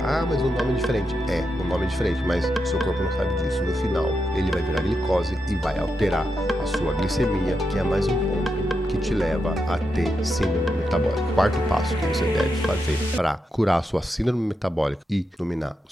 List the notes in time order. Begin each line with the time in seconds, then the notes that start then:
Already playing: A1 C3 E3 A3 B3 E4 G4 A5
0.47 F#4
0.59 cross-stick
0.84 cross-stick
1.70 C2 G3
2.43 B4
2.56 cross-stick
2.81 cross-stick
3.66 D4 A4
3.91 G4
4.40 F#4
4.53 cross-stick
4.77 cross-stick
5.63 G1 D3 G3 A3 B3 A4
5.76 D4
5.88 D4
6.00 D4
6.12 G4
6.25 D4
6.37 D4 B4
6.49 G4, cross-stick
6.61 D4
6.74 D4, cross-stick
6.99 D4
7.10 D4
7.23 B4
7.35 D4
7.48 D4
7.59 G4 A4
7.72 G3
7.84 G3 G4
7.97 G3
8.09 F#4
8.22 G3
8.33 G3 F#4
8.46 F#4, cross-stick
8.58 G3
8.71 G3, cross-stick
8.95 G3
9.07 G3
9.20 A4
9.32 G3
9.45 G3
9.56 D2 F#3 C4 F#4, riser
9.69 A3
9.81 A3
9.94 A3
10.06 E4
10.18 A3
10.30 A3 B4
10.43 E4, cross-stick
10.55 A3
10.67 A3, cross-stick
10.92 A3
11.04 A3
11.17 F#4
11.28 A3
11.41 A3
11.53 F#4 A4
11.66 A3
11.78 A3
11.90 A3
12.02 E4 B4
12.15 A3
12.27 A3 A4
12.40 C4, cross-stick
12.52 A3
12.64 A3, cross-stick
12.89 A3
13.01 A3
13.13 B3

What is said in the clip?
Ah, mas o nome é diferente. É, o nome é diferente, mas o seu corpo não sabe disso. No final, ele vai virar glicose e vai alterar a sua glicemia, que é mais um ponto que te leva a ter síndrome metabólica. Quarto passo que você deve fazer para curar a sua síndrome metabólica e dominar o